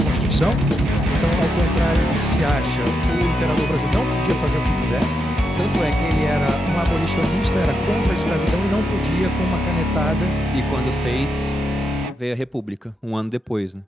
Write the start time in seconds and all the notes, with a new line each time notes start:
0.07 E1 E2, kick, snare
0.16 C#1 C#2, kick
0.25 C#1 C#2, kick
0.31 C#1 C#2, kick, crash
0.36 C#2
0.40 C#1 C#2, kick
0.45 C#2
0.49 C#1 C#2, kick
0.53 C#2
0.58 C#1 C#2, kick
0.63 C#2
0.67 C#1 C#2, snare, crash
0.72 C#2
0.78 C#1 C#2, kick
0.86 G#1 G#2, kick
0.90 G#2
0.94 C#1 C#2, kick
0.99 C#2
1.03 D1 D2, kick
1.07 D2, crash
1.12 E1 E2, kick
1.16 E2
1.24 C#1 C#2, kick
1.33 F#1 F#2, kick, snare
1.41 C#1 C#2, snare, crash
1.60 D1 D2, kick
1.77 C#1 C#2, kick, crash
1.95 D1 D2, kick
2.12 C#1 C#2, snare
2.32 floor tom
2.39 E1 E2
2.48 B1 B2 F#3 B3, kick, crash
2.66 B1 B2 F#3 B3, ride
2.83 D#2 B2 F#3 B3, snare, ride
3.01 B2 F#3 B3, kick, ride
3.10 F#5
3.20 B1 B2 F#3 B3 C#5, kick, ride
3.33 B4
3.38 B2 F#3 B3, ride
3.47 G#4
3.56 B1 B2 F#3 B3 B4, snare, ride
3.70 B2 G#4
3.75 B1 F#3 B3, ride
3.82 F#4
3.92 B1 B2 F#3 B3 D#4, kick, ride
4.10 B2 F#3 B3, ride
4.28 B1 B2 F#3 B3, snare, ride
4.45 B1 B2 F#3 B3, kick, ride
4.64 F#1 B2 F#3 B3, kick, ride
4.81 B1 B2 F#3 B3, ride
4.99 D#2 B2 F#3 B3, snare, ride
5.18 B2 F#3 B3, ride
5.37 F#1 F#2 C#3 F#3 C#6, kick, ride
5.56 F#1 F#2 C#3 F#3 G#5, ride
5.67 snare
5.73 A#1 F#2 C#3 F#3 F#5, snare, ride
5.84 snare
5.91 F#2 C#3 F#3, kick, ride
6.09 F#1 F#2 C#3 F#3, kick, ride
6.28 F#2 C#3 F#3, ride
6.47 F#1 F#2 C#3 F#3 E5, snare, ride
6.65 F#1 F#2 C#3 F#3 F#5, ride
6.85 F#1 F#2 C#3 F#3 E5, kick, ride
7.04 F#2 C#3 F#3 C#5, ride
7.23 F#1 F#2 C#3 F#3 A#4, snare, ride
7.34 snare
7.44 F#1 F#2 C#3 F#3, kick, ride
7.63 C#1 F#2 C#3 F#3, kick
7.84 F#1 F#2 C#3 F#3
8.05 D#1 F#2 C#3 F#3, kick
8.26 F#2 C#3 F#3, snare
8.46 C#1 C#2 G#2, kick, snare, crash
8.51 C#3